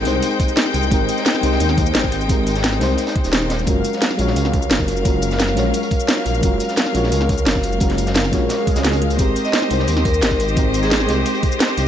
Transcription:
Already playing: G#3 C4 D#4 G4 A#4 C5 G5, downlifter
0.03 C2 G#3 C4 D#4 G4, snare, closed hi-hat
0.08 C5
0.22 closed hi-hat, cabasa
0.31 closed hi-hat
0.40 kick, closed hi-hat
0.48 cabasa
0.56 snare, closed hi-hat, cabasa
0.66 snare
0.74 C2, closed hi-hat
0.83 cabasa
0.89 G#1 G#3 C4 D#4 G4, kick, closed hi-hat, cabasa
0.94 A#4
1.09 closed hi-hat, cabasa
1.17 snare, cabasa
1.25 snare, closed hi-hat, cabasa
1.35 snare
1.41 C2 G#3 C4 D#4 G4, closed hi-hat
1.45 C5
1.52 snare
1.60 D#2, closed hi-hat, cabasa
1.69 snare
1.78 kick, closed hi-hat
1.86 cabasa
1.95 G#1, snare, closed hi-hat, cabasa
2.03 kick, snare
2.12 closed hi-hat
2.21 cabasa
2.27 G#3 C4 D#4 G4, kick, closed hi-hat, cabasa
2.32 A#4
2.47 closed hi-hat, cabasa
2.55 snare, closed hi-hat, cabasa
2.63 snare, closed hi-hat, cabasa
2.73 snare
2.79 C2 G#3 C4 D#4 G4, snare, closed hi-hat
2.83 C5
2.98 snare, closed hi-hat, cabasa
3.07 snare, closed hi-hat
3.16 kick, closed hi-hat
3.24 D#1, snare, closed hi-hat, cabasa
3.33 snare, closed hi-hat, cabasa
3.42 snare
3.50 snare, closed hi-hat
3.59 cabasa
3.65 F#1 F#3 G#3 C#4 F4 F#4 A#4 F5, kick, closed hi-hat, cabasa
3.69 A#4
3.85 closed hi-hat, cabasa
3.93 snare, cabasa
4.02 snare, closed hi-hat, cabasa
4.11 snare
4.17 A#1 G#3 C#4 F4 F#4, closed hi-hat
4.21 C#5
4.27 snare
4.36 C#2, closed hi-hat, cabasa
4.45 snare
4.53 kick, closed hi-hat
4.62 cabasa
4.70 F#1, snare, closed hi-hat, cabasa
4.79 kick, snare
4.88 closed hi-hat
4.97 cabasa
5.03 G#3 C#4 F4 F#4, kick, closed hi-hat, cabasa
5.07 A#4
5.22 closed hi-hat, cabasa
5.31 snare, cabasa
5.39 snare, closed hi-hat, cabasa
5.48 snare
5.55 A#1 G#3 C#4 F4 F#4, snare, closed hi-hat
5.59 C#5
5.74 closed hi-hat, cabasa
5.83 closed hi-hat
5.91 kick, closed hi-hat
6.00 cabasa
6.08 snare, closed hi-hat, cabasa
6.17 snare
6.26 A#1, closed hi-hat
6.34 cabasa
6.41 F#1 G#3 C#4 F4 F#4, kick, closed hi-hat, cabasa
6.45 A#4
6.60 closed hi-hat, cabasa
6.68 snare, cabasa
6.77 snare, closed hi-hat, cabasa
6.86 snare
6.93 A#1 G#3 C#4 F4 F#4, closed hi-hat
6.97 C#5
7.03 snare
7.12 C#2, closed hi-hat, cabasa
7.21 snare
7.29 kick, closed hi-hat
7.38 cabasa
7.46 F#1, snare, closed hi-hat, cabasa
7.55 kick, snare
7.63 closed hi-hat
7.73 cabasa
7.79 G#3 C#4 F4 F#4, kick, closed hi-hat, cabasa
7.83 A#4
7.90 snare, closed hi-hat
7.98 closed hi-hat, cabasa
8.06 snare, closed hi-hat, cabasa
8.15 snare, closed hi-hat, cabasa
8.24 snare
8.30 A#1 G#3 C#4 F4 F#4, kick, snare, closed hi-hat
8.35 C#5
8.49 snare, closed hi-hat, swell, cabasa
8.67 kick, closed hi-hat, cabasa
8.76 C#2, snare, closed hi-hat, cabasa
8.85 snare, closed hi-hat, cabasa
8.93 snare, closed hi-hat
9.02 closed hi-hat
9.10 closed hi-hat, cabasa
9.17 G#1 G#3 C4 D#4 G4 C5 D#5, kick, closed hi-hat, cabasa
9.21 A#4
9.36 closed hi-hat, cabasa
9.45 D#5, snare, cabasa
9.53 snare, closed hi-hat, cabasa
9.62 snare
9.68 C2 G#3 C4 D#4 G4, closed hi-hat
9.73 C5
9.79 snare
9.88 D#2, closed hi-hat, cabasa
9.97 snare
10.05 A#4, kick, closed hi-hat
10.14 cabasa
10.22 G#1, snare, closed hi-hat, cabasa
10.31 kick, snare
10.40 closed hi-hat
10.48 cabasa
10.55 G#3 C4 D#4 G4, kick, closed hi-hat, cabasa
10.59 A#4
10.74 closed hi-hat, cabasa
10.83 G#4, snare, cabasa
10.91 snare, closed hi-hat, cabasa
11.00 snare
11.06 C2 G#3 C4 D#4 G4, snare, closed hi-hat
11.11 C5
11.26 closed hi-hat, cabasa
11.34 closed hi-hat
11.43 kick, closed hi-hat
11.52 cabasa
11.60 snare, closed hi-hat, cabasa
11.69 snare
11.77 C2, closed hi-hat

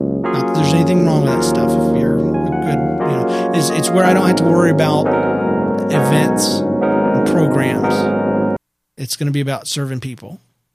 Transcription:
Already playing: C#2 F#3 A#3 C#4 F4 G#4
0.24 F#3 A#3 C#4 F4 G#4
0.60 F#2
0.94 D2
1.26 D#2 F3 A#3 C#4 F4 A#4
1.33 F#3
2.34 G#5
2.52 F#5
2.66 D#2 F5
3.00 F#3 A#3 C#4 F4 G#4 D#5
3.33 C#5
3.54 F4 C#5
3.70 F#4 D#5
3.88 G#4 F5
4.04 G#1 G#2 F#3 B3 C#4 D#4 A#4
5.04 G#2 F#3 B3 C#4 D#4 A4
5.13 A#4
5.42 F#1
5.93 G#2 F#3 B3 C#4 D#4 C#5
6.11 B1
6.46 G1
6.81 G#1 G#2 F#3 B3 C#4 D#4 A#4
7.82 G#2 F#3 B3 C#4 D#4 A#4
8.18 G#1

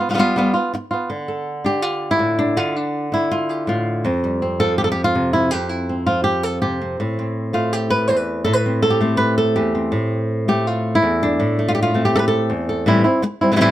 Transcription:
0.01 B3
0.09 G3 B3 F4
0.14 G3 B3 F4
0.18 G3 B3 F4
0.36 G3 B3 F4
0.54 B3 F4
0.74 muted nylon-string guitar stroke
0.91 B3 F4
1.10 D3
1.28 A4
1.64 D4 G4
1.82 F4
2.11 E4
2.19 A2
2.39 D4
2.57 D3 F4
2.76 D4
3.12 D4 E4
3.31 F4
3.49 G4
3.67 A2 F4
4.05 F2 C4
4.24 G3
4.42 C4
4.60 F3 A4
4.78 G4
4.84 A4
4.92 G4
5.04 F4
5.15 C3
5.33 E4
5.51 F2 G4
5.69 E4
5.89 C4
6.06 F3 F4
6.24 G4
6.43 A4
6.62 C3 G4
6.81 C4
7.00 A2
7.19 C4
7.53 A3 F4
7.73 G4
7.90 B4
8.08 E2 C5
8.16 B4
8.44 A2 A4
8.53 B4
8.66 C4
8.82 A4
8.90 G4
9.00 A3 C4
9.17 B4
9.38 A4
9.56 E2 G4
9.75 C4
9.92 A2
10.48 A3 G4
10.67 F4
10.95 E4
11.02 E2
11.23 D4
11.40 A2
11.59 A3
11.68 F4
11.75 G4
11.83 F4
11.94 A3 C4
12.05 G4
12.16 A4 B4
12.28 A4
12.50 E2
12.69 A4
12.86 A2 E3 G3 C4 E4
13.04 G3 C4 E4
13.22 muted nylon-string guitar stroke
13.41 G3 C4 E4
13.52 E3 G3 C4 E4
13.56 E3 G3 C4 E4
13.61 A2 E3 G3 C4 E4

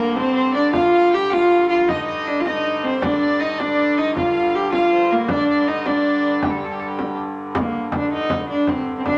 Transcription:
Already playing: G2 D3 A#3 A#4
0.16 C4 C5, frame drum
0.36 C5
0.54 D4 D5
0.73 F4 F5, frame drum
0.93 F5
1.13 G4 G5, frame drum
1.31 F4 F5, frame drum
1.69 F4 F5
1.88 D#4 D#5, frame drum
2.07 D#5
2.27 D4
2.40 F4
2.46 D#4 D#5, frame drum
2.84 C4 C5
3.00 G2 D3 D4 D5, frame drum
3.21 D5
3.40 D#4 D#5, frame drum
3.59 D4 D5, frame drum
3.98 D#4 D#5
4.17 F4 F5, frame drum
4.54 G4, frame drum
4.73 F4 F5, frame drum
4.93 C5
5.11 A#3 A#4
5.28 D4 D5, frame drum
5.50 D5
5.67 D#4 D#5, frame drum
5.86 D4 D5, frame drum
6.43 G3 G4, frame drum
6.50 A4
6.58 G4
6.65 A4
6.72 G4
6.80 A4, frame drum
6.87 G4
6.99 frame drum
7.18 frame drum
7.55 G2 D3 A#3, frame drum
7.74 frame drum
7.92 D4, frame drum
8.12 D#4, frame drum
8.30 frame drum
8.50 D4
8.67 C4, frame drum
8.98 C4
9.06 D4, frame drum

